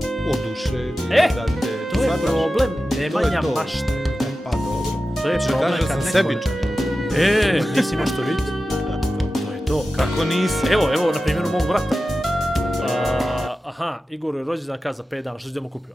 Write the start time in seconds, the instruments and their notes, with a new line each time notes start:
Already playing: tine electric piano G#3 C4 D#4 F4 C5
0.01 alto saxophone C5, closed hi-hat
0.18 fingered electric bass G#1
0.33 snare, closed hi-hat
0.66 fingered electric bass F1, alto saxophone G#4, kick, closed hi-hat
0.97 fingered electric bass F2, alto saxophone A#4, closed hi-hat
1.16 snare
1.30 kick, closed hi-hat
1.48 fingered electric bass D#2, kick, snare
1.56 alto saxophone B4
1.62 alto saxophone C5, snare, closed hi-hat
1.94 fingered electric bass C#2, tine electric piano G#3 C#4 D#4 F4 G#4, kick, open hi-hat
2.27 fingered electric bass C#2, alto saxophone C#5, closed hi-hat
2.59 kick, closed hi-hat
2.77 fingered electric bass C2
2.91 snare, closed hi-hat
3.09 snare
3.23 fingered electric bass D#2, alto saxophone F5, kick, closed hi-hat
3.42 snare
3.56 alto saxophone C5, closed hi-hat
3.74 fingered electric bass C#2
3.88 fingered electric bass C#3, kick, closed hi-hat
4.05 kick
4.20 fingered electric bass C#3, snare, closed hi-hat
4.52 fingered electric bass A#1, tine electric piano G#3 C#4 F4 A#5, kick, open hi-hat
4.71 fingered electric bass G#1
4.84 fingered electric bass A#1, closed hi-hat
5.16 alto saxophone D#5, closed hi-hat
5.35 fingered electric bass C#2
5.48 snare, closed hi-hat
5.66 snare
5.81 fingered electric bass A#1, alto saxophone C#5, kick, closed hi-hat
5.99 snare
6.13 fingered electric bass A#2, closed hi-hat
6.46 alto saxophone B4, kick, closed hi-hat
6.63 fingered electric bass G#2, kick
6.78 fingered electric bass B1, tine electric piano G#3 C#4 D4 F4 A#4, snare, closed hi-hat
6.86 tine electric piano B4
7.10 fingered electric bass A#1, alto saxophone G#4, open hi-hat
7.41 fingered electric bass C2, tine electric piano G3 C4 D4 E4 A#4, alto saxophone G4, kick, closed hi-hat
7.75 closed hi-hat
7.92 fingered electric bass A#1
8.06 snare, closed hi-hat
8.24 snare
8.38 fingered electric bass C2, kick, closed hi-hat
8.69 fingered electric bass G#1, tine electric piano G#3 C4 D#4 A#4 F#5, closed hi-hat
8.88 fingered electric bass G#1
9.03 fingered electric bass G#2, kick, closed hi-hat
9.20 kick
9.35 fingered electric bass G#2, snare, closed hi-hat
9.67 fingered electric bass G#1, kick, open hi-hat
9.85 fingered electric bass F#1
9.98 fingered electric bass G#1, tine electric piano G#3 C#4 D#4 F#4 A#4, horn section G#3 F#4 C#5, alto saxophone A#4, kick, crash, shaker
10.17 closed hi-hat, shaker
10.31 closed hi-hat
10.49 fingered electric bass G#1, closed hi-hat, shaker
10.63 fingered electric bass G#1, snare, shaker
10.81 closed hi-hat, shaker
10.95 alto saxophone C5, closed hi-hat, shaker
11.13 closed hi-hat, shaker
11.28 fingered electric bass G#2, alto saxophone C#5, kick, closed hi-hat, shaker
11.45 closed hi-hat, shaker
11.60 kick, closed hi-hat, shaker
11.77 fingered electric bass G#1, closed hi-hat, shaker
11.92 alto saxophone D#5, snare, shaker
12.09 fingered electric bass G#1, closed hi-hat, shaker
12.24 fingered electric bass F#1, alto saxophone F5, closed hi-hat, shaker
12.41 fingered electric bass F1, closed hi-hat, shaker
12.55 fingered electric bass F#1, tine electric piano G#3 C#4 F4 F#4 A#4, horn section C#4 A#4 F5, kick, closed hi-hat, shaker
12.73 closed hi-hat, shaker
12.88 alto saxophone C#5, closed hi-hat
13.05 fingered electric bass F#1, closed hi-hat, shaker
13.20 fingered electric bass G#1, snare, shaker
13.38 closed hi-hat, shaker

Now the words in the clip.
oduševi, E, da te... To je shvataš? problem E, to je nemanja to. mašte. E, pa dobro. To je Hoćeš da problem kažeš kad sam neko ne- sebičan, jel? Ne, nisi imaš što vidjeti. Da, to. To je to. Kako nisam? Evo, evo, na primjeru mog brata. Na primjer. A, aha, Igor je rođendan kad za 5 dana, što idemo kupio?